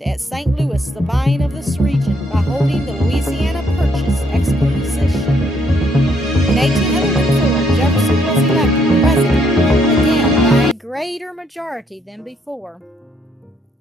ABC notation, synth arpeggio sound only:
X:1
M:4/4
L:1/16
Q:1/4=112
K:Db
V:1 name="Synth arpeggio sound" clef=bass
D,, z F,, D,, D, D,, z F,, D,, D, D,, z F,, D,, D, D,, | z F,, D,, D, D,, z F,, D,, D, D,, z F,, D,, D, D,, z | F,, D,, D, D,, z F,, D,, D, D,, z F,, D,, D, D,, z F,, | D,, D, D,, z F,, D,, D, D,, z F,, F,, A,, F,, z D, C, |
D,, z F,, D,, D, D,, z F,, D,, D, D,, z F,, D,, D, D,, |]